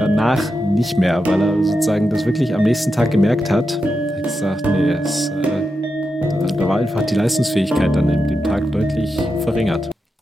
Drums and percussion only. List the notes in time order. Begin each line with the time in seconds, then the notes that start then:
0.14 kendang slap
0.36 kendang high, kendang low
1.04 kendang slap
1.25 kendang low
1.49 kendang slap
1.93 kendang slap
2.15 kendang high
2.79 kendang slap
3.00 kendang high, kendang low
3.21 kendang slap
3.41 kendang low
3.62 kendang slap
3.83 kendang high, kendang low
4.24 kendang high
4.45 kendang slap
4.64 kendang high, kendang low
4.85 kendang slap
5.06 kendang high
5.25 kendang slap
5.44 kendang high
6.03 kendang slap
6.23 kendang low
6.41 kendang slap
6.60 kendang low
6.98 kendang high, kendang low
7.17 kendang slap
7.54 kendang slap
7.71 kendang high
7.90 kendang slap
8.09 kendang slap
8.45 kendang slap, kendang high
8.81 kendang low
9.01 kendang slap
9.18 kendang high, kendang low
9.37 kendang slap
9.55 kendang slap, kendang low
9.74 kendang slap